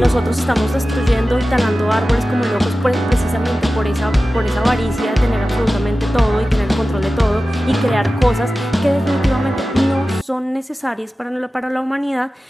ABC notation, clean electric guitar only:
X:1
M:4/4
L:1/8
Q:"Swing" 1/4=118
K:Emix
V:1 name="Clean electric guitar" clef=bass
[E,,B,,] [E,,B,,] [E,,C,] [E,,C,] [E,,B,,] [E,,B,,] [E,,C,] [E,,C,] | [E,,B,,] [E,,B,,] [E,,C,] [E,,C,] [E,,B,,] [E,,B,,] [E,,C,] [E,,C,] | [E,,B,,] [E,,B,,] [E,,C,] [E,,C,] [E,,B,,] [E,,B,,] [E,,C,] [E,,C,] | [E,,B,,] [E,,B,,] [E,,C,] [E,,C,] [E,,B,,] [E,,B,,] [E,,C,] [E,,C,] |
[A,,E,] [A,,E,] [A,,F,] [A,,F,] [A,,E,] [A,,E,] [A,,F,] [A,,F,] |]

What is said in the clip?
nosotros estamos destruyendo y talando árboles como locos pre- precisamente por esa, por esa avaricia de tener absolutamente todo y tener el control de todo y crear cosas que definitivamente no son necesarias para la, para la humanidad,